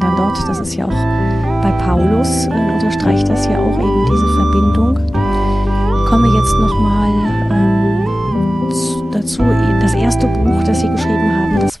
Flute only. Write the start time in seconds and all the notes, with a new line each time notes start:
Already playing: B5
0.92 A5
1.44 G5
1.98 G5
2.51 A5
3.05 G5
3.31 G5
3.83 B5
4.10 D6
5.15 B5
5.68 B5
5.92 D6
6.72 B5
7.25 A5
7.51 A5
8.07 C6
8.33 B5
9.40 A5
9.94 G5
10.46 G5
11.00 A5
11.53 G5 A5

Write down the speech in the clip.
dann dort. Das ist ja auch bei Paulus, äh, unterstreicht das ja auch eben diese Verbindung komme jetzt nochmal ähm, dazu. Das erste Buch, das Sie geschrieben haben, das